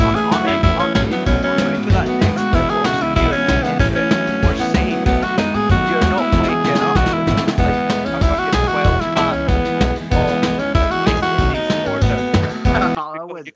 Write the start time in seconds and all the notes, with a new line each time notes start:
0.00 A2 E3 A3 C#4 E4
0.15 A3 C#4 E4 G#4, ride
0.31 E2 A2 E3 F#3 A3 C#4 E4 F#4, snare, ride
0.47 F#2 A2 F#3 A3 C#4 E4, ride
0.63 E2 A2 E3 A3 C#4 E4, kick, ride
0.79 A3 C#4 E4, muted upright bass stroke, snare, ride
0.95 A1 A2 E3 F#3 A3 C#4 E4, snare, ride
1.11 A2 F#3 A3 B3 C#4 E4, muted upright bass stroke, snare, ride
1.26 B1 B2 D#3 F#3 A3 B3 C#4 F#4, kick, ride
1.42 B3 C#4 F#4, muted upright bass stroke, ride
1.47 A3
1.58 F#2 B2 D#3 G#3 A3, snare, ride
1.62 B3 F#4
1.74 A2 B2 G#3 B3 F#4, ride
1.79 A3
1.90 F#2 B2 D#3 F#3 A3 B3 F#4, kick, ride
2.06 A3 B3 F#4, muted upright bass stroke, ride
2.21 F#2 B2 D#3 G#3 A3 B3 F#4, snare, ride
2.37 B2 G#3 A3 B3 F#4, muted upright bass stroke, snare, ride
2.53 E1 E2 B2 E3 G#3 B3 E4, kick, ride
2.69 E3 G#3 B3 E4 G#4, ride
2.84 B1 E2 C#3 E3 G#3 B3 E4 F#4, snare, ride
3.00 C#2 E2 C#3 E3 G#3 B3 E4, ride
3.15 B1 E2 B2 E3 G#3 B3 E4, kick, ride
3.31 E3 G#3 B3 C#4 E4, muted upright bass stroke, ride
3.46 B1 E2 C#3 E3 G#3 B3 E4, snare, ride
3.63 E2 C#3 E3 G#3 B3 E4, muted upright bass stroke, snare, ride
3.79 A1 A2 E3 A3 C#4 E4, kick, snare, ride
3.95 A3 C#4 E4, muted upright bass stroke, ride
4.11 E2 A2 E3 F#3 A3 C#4 E4, snare, ride
4.27 F#2 A2 F#3 A3 C#4 E4, ride
4.43 E2 A2 E3 A3 C#4 E4, kick, ride
4.58 A3 B3 C#4 E4, muted upright bass stroke, snare, ride
4.74 C#2 A2 E3 F#3 A3 B3 C#4 E4, snare, ride
4.90 A2 F#3 A3 B3 C#4 E4, ride
5.05 B1 B2 D#3 F#3 A3 B3 F#4, kick, ride
5.22 A3 B3 F#4, muted upright bass stroke, ride
5.37 F#2 B2 D#3 G#3 A3 B3 D#4 F#4, snare, ride
5.54 A2 B2 G#3 A3 B3 F#4 G#4, ride
5.70 F#2 B2 D#3 F#3 A3 B3 F#4, kick, ride
5.85 A3 B3 F#4, snare, ride
6.00 D#2 B2 D#3 G#3 A3 B3 F#4, snare, ride
6.16 B2 G#3 A3 B3 E4 F#4, muted upright bass stroke, ride
6.32 E1 E2 B2 E3 G#3 B3 E4, kick, snare
6.44 snare
6.49 E3 G#3 B3 E4 G#4
6.63 B1 E2 C#3 E3 G#3 B3 E4, snare
6.75 E4, snare
6.79 C#2 E2 C#3 E3 G#3 B3 G#4
6.95 B1 E2 B2 E3 G#3 B3 E4 F#4, kick, snare
7.06 snare
7.10 E3 G#3 B3 E4, muted upright bass stroke
7.26 G#1 E2 C#3 E3 G#3 B3 E4, snare
7.37 snare
7.42 E2 C#3 E3 G#3 B3 E4
7.48 snare
7.58 E1 E2 B2 E3 G#3 B3 E4, kick, ride
7.73 G#3 B3 E4, ride
7.89 B1 E2 B2 E3 G#3 B3 E4, snare, ride
8.05 C#2 E3 G#3 B3 C#4 E4, ride
8.20 C#2 E3 G#3 B3 E4, kick, snare, ride
8.37 E3 G#3 B3 E4 F#4, muted upright bass stroke, ride
8.52 B1 E2 B2 E3 G#3 B3 E4 G#4, snare, ride
8.68 E3 G#3 B3 E4 F#4, ride
8.84 E1 E2 B2 E3 G#3 B3 E4, kick, ride
9.00 E3 G#3 B3 E4, snare, ride
9.16 B1 E2 B2 E3 G#3 B3 E4, snare, ride
9.31 C#2 E3 G#3 B3 C#4 E4, ride
9.48 C#2 E3 G#3 B3 E4, kick, snare, ride
9.65 E3 G#3 B3 E4, snare, ride
9.80 B1 E2 B2 E3 G#3 B3 E4, snare, ride
9.96 E3 G#3 B3 E4, muted upright bass stroke, ride
10.11 E1 E2 B2 E3 G#3 B3 E4, kick, ride
10.27 E3 G#3 B3 E4, muted upright bass stroke, snare, ride
10.43 B1 E2 B2 E3 G#3 E4, snare, ride
10.47 B3
10.59 E3 G#3 B3 C#4 E4, ride
10.74 C#2 E3 G#3 B3 E4, kick, ride
10.91 E3 G#3 B3 E4 F#4, muted upright bass stroke, ride
11.06 A#1 E2 B2 E3 G#3 B3 E4 G#4, snare, ride
11.22 E3 G#3 B3 E4 F#4, muted upright bass stroke, snare, ride
11.38 B1 B2 D#3 A3 B3 F#4, kick, ride
11.54 A3 B3 D#4 F#4, ride
11.70 F#2 B2 D#3 A3 B3 F#4, snare, ride
11.86 G#2 A3 B3 C#4 F#4, ride
12.01 A2 D#3 A3 B3 F#4, kick, ride
12.18 A3 B3 F#4, muted upright bass stroke, ride
12.34 F#2 B2 D#3 A3 B3 F#4, snare, ride
12.49 A3 B3 F#4, muted upright bass stroke, ride
12.65 E1 E2 B2 E3 G#3 B3 E4, kick, ride
12.81 E2 B2 E3 G#3 B3 E4, muted upright bass stroke, ride